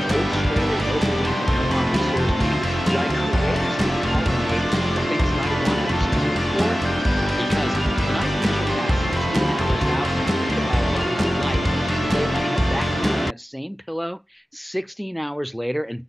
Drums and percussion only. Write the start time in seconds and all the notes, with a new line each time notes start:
0.09 snare, clap, ride
0.33 ride
0.44 kick
0.56 kick, ride
0.79 ride
1.01 snare, clap, ride
1.25 ride
1.48 kick, ride
1.71 ride
1.94 snare, clap, ride
2.17 ride
2.29 kick
2.40 kick, ride
2.63 ride
2.86 snare, clap, ride
3.10 ride
3.33 kick, crash
3.56 ride
3.79 snare, clap, ride
4.03 ride
4.15 kick
4.26 kick, ride
4.49 ride
4.72 snare, clap, ride
4.96 ride
5.19 kick, ride
5.43 ride
5.66 snare, clap, ride
5.89 ride
6.01 kick
6.12 kick, ride
6.36 ride
6.59 snare, clap, ride
6.82 ride
7.05 kick, crash
7.29 ride
7.51 snare, clap, ride
7.75 ride
7.86 kick
7.98 kick, ride
8.21 ride
8.43 snare, clap, ride
8.67 ride
8.89 kick, ride
9.13 ride
9.35 snare, clap, ride
9.59 ride
9.70 kick
9.81 kick, ride
10.05 ride
10.28 snare, clap, ride
10.50 ride
10.73 kick, crash
10.96 ride
11.19 snare, clap, ride
11.43 ride
11.54 kick
11.65 kick, ride
11.88 ride
12.11 snare, clap, ride
12.35 ride
12.58 kick, ride
12.81 ride
13.04 snare, clap, ride
13.27 ride